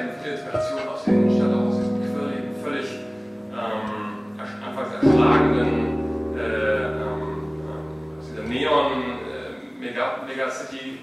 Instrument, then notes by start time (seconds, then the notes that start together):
felt piano
Already playing: D#3 F#3 C#4 D#5 F5
0.54 D#5
1.07 G#2 F#3 B3
5.02 D#2 C#4
5.07 D#4 F#4